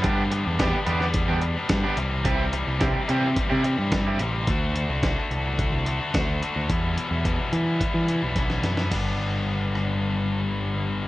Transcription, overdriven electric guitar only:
X:1
M:4/4
L:1/16
Q:1/4=108
K:G
V:1 name="Overdriven electric guitar"
[G,B,DG] z3 [G,B,DG] z [G,B,DG] z2 [G,B,DG] z3 [G,B,DG] z2 | [G,CEG] z3 [G,CEG] z [G,CEG] z2 [G,CEG] z3 [G,CEG] z2 | z16 | z16 |
z16 |]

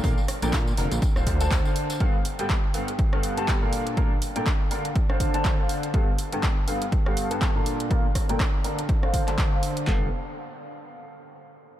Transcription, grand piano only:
X:1
M:4/4
L:1/16
Q:"Swing 16ths" 1/4=122
K:Ddor
V:1 name="Grand piano"
[_B,,DA_Bf] z2 [B,,DABg] z2 [D,DABf] z2 [D,DAcf]2 [D,DAca]2 [D,DAcf]3 | [G,,B,GAf] z2 [G,,B,GAg] z2 [G,,B,GAf] z2 [G,,B,GAf]2 [G,,B,GAa]2 [_B,,DA_Bf]3 | [_B,,DA_Bf] z2 [B,,DABg] z2 [D,DABf] z2 [D,DAcf]2 [D,DAca]2 [D,DAcf]3 | [G,,B,GAf] z2 [G,,B,GAg] z2 [G,,B,GAf] z2 [G,,B,GAf]2 [G,,B,GAa]2 [_B,,DA_Bf]3 |
[_B,,DA_Bf] z2 [B,,DABg] z2 [D,DABf] z2 [D,DAcf]2 [D,DAca]2 [D,DAcf]3 | [B,GAf]2 z12 z2 |]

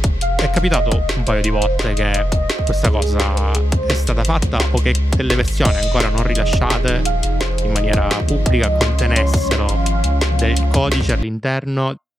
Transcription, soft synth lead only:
X:1
M:4/4
L:1/8
Q:1/4=171
K:Fm
V:1 name="Soft synth lead"
z f3 e2 z c- | c2 e2 e4 | A2 c B A c3- | c z6 z |
e3 e4 z | f2 c2 e4 | e4 d3 f- | f4- f z3 |]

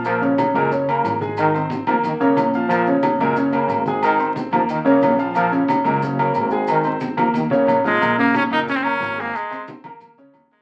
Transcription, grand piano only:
X:1
M:4/4
L:1/8
Q:1/4=180
K:Bbm
V:1 name="Grand piano"
[B,,B,B] [D,Dd]2 [B,,B,B] [D,Dd] [B,Bb]2 [A,Aa]- | [A,Aa] [Ccc']2 [B,Bb]2 [D,Dd]2 [F,Ff] | [B,,B,B] [D,Dd]2 [B,,B,B] [D,Dd] [B,Bb]2 [A,Aa]- | [A,Aa] [Ccc']2 [B,Bb]2 [D,Dd]2 [F,Ff] |
[B,,B,B] [D,Dd]2 [B,,B,B] [D,Dd] [B,Bb]2 [A,Aa]- | [A,Aa] [Ccc']2 [B,Bb]2 [D,Dd]2 [F,Ff] | [B,,B,B] [D,Dd]2 [B,,B,B] [D,Dd] [B,Bb]2 [A,Aa]- | [A,Aa] [Ccc']2 [B,Bb]2 [D,Dd]2 [B,Bb] |]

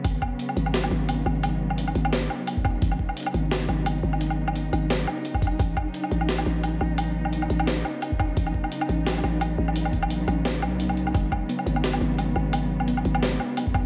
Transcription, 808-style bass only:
X:1
M:4/4
L:1/8
Q:"Swing 16ths" 1/4=173
K:G#phr
V:1 name="808-style bass" clef=bass
G,,, z2 G,,,2 G,,,2 G,,,- | G,,,3 G,,,2 z3 | G,,, z2 G,,,2 G,,,2 G,,,- | G,,,3 G,,,2 z3 |
A,,, z2 A,,,2 A,,,2 A,,,- | A,,,3 A,,,2 z3 | A,,, z2 A,,,2 A,,,2 A,,,- | A,,,3 A,,,2 B,,,3 |
G,,, z2 G,,,2 G,,,2 G,,,- | G,,,3 G,,,2 z3 |]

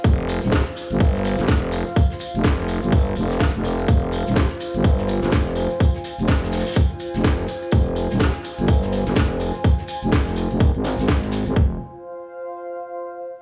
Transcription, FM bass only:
X:1
M:4/4
L:1/16
Q:"Swing 16ths" 1/4=125
K:Fm
V:1 name="FM bass" clef=bass
F,,,3 E,,,2 z2 G,,,4 G,,, F,,,3 z | z3 F,,,4 G,,,3 F,,,3 F,,,3 | F,,,3 E,,,2 z2 G,,,4 G,,, F,,,3 z | z3 F,,,4 z4 F,,,3 z2 |
F,,,3 E,,,2 z2 G,,,4 G,,, F,,,3 z | z3 F,,,4 F,,,2 A,,,2 A,,,4 A,,, | F,,,2 z12 z2 |]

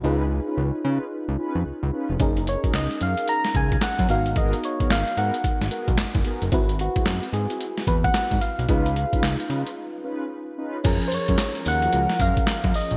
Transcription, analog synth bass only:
X:1
M:4/4
L:1/16
Q:"Swing 16ths" 1/4=111
K:F#
V:1 name="Analog synth bass" clef=bass
C,,3 z C,, z C, z2 C,, z E,, C,, C,, z E,,, | F,,,3 z C,, z F,, z3 C,,2 z F,, G,,,2- | G,,,2 z2 G,,, z G,, z2 G,,, z B,,, F,,, F,,, z F,,, | G,,,3 z F,, z G,, z3 =E,,2 z G,, z B,,, |
C,,3 z C,, z C, z8 z | F,,, z F,, F,, z2 D,,2 C,, z F,, z2 F,, z A,,, |]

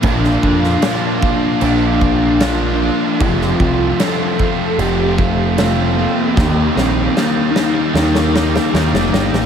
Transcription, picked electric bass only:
X:1
M:4/4
L:1/16
Q:1/4=76
K:Bb
V:1 name="Picked electric bass" clef=bass
B,,,2 F,,2 z4 B,,,8 | F,,,2 C,,2 z4 F,,,8 | E,,2 B,,,2 z4 E,,4 E,, F,,, G,,, A,,, |]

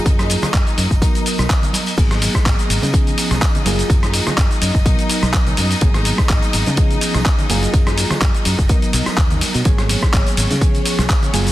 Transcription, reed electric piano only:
X:1
M:4/4
L:1/8
Q:"Swing 16ths" 1/4=125
K:F#
V:1 name="Reed electric piano"
[F,A,EG]4 [F,B,DA]4 | [F,A,B,G]4 [E,B,CG]3 [F,A,EG]- | [F,A,EG]4 [F,B,DA]4 | [F,A,B,G]4 [E,B,CG]3 [F,A,EG]- |
[F,A,EG]4 [F,B,DA]4 | [F,A,B,G]4 [E,B,CG]3 [F,A,EG] |]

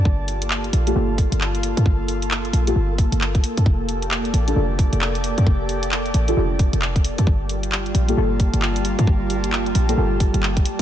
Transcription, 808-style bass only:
X:1
M:4/4
L:1/16
Q:"Swing 16ths" 1/4=133
K:Gm
V:1 name="808-style bass" clef=bass
G,,,6 B,,,2 G,,,3 G,,,4 G,, | G,,,6 B,,,2 G,,,3 G,,,3 z F,, | F,,,6 A,,,2 F,,,3 F,,,4 F,, | F,,,6 A,,,2 F,,,3 F,,,4 F,, |
G,,,6 B,,,2 G,,,3 G,,,4 G,, | G,,,6 B,,,2 G,,,3 G,,,3 z2 |]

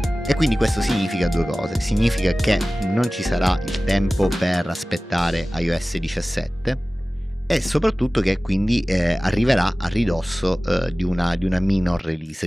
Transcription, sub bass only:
X:1
M:4/4
L:1/16
Q:"Swing 16ths" 1/4=140
K:Fm
V:1 name="Sub bass" clef=bass
F,,,6 F,,,2 z3 F,,,2 z3 | F,,,6 F,,,2 E,,,2 z4 F,,,2- | F,,,6 F,,,2 z8 | F,,,16- |
F,,,16- | F,,,16- | F,,,16 |]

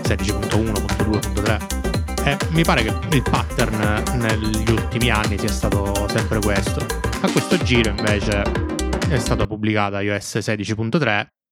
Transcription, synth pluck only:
X:1
M:4/4
L:1/16
Q:"Swing 16ths" 1/4=127
K:Cm
V:1 name="Synth pluck"
G G, C G G, C G G, C G G, C G G, C G | G, C G G, C G G, C G G, C G G, C G G, | C G G, C G G, C G G, C G G, C G G, C | G G, C G G, C G G, C G G C C B, E C |
C G G, C G G, C G G, C G G, C G G, C |]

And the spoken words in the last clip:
16.1.2.3. E mi pare che il pattern negli ultimi anni sia stato sempre questo. A questo giro invece è stata pubblicata iOS 16.3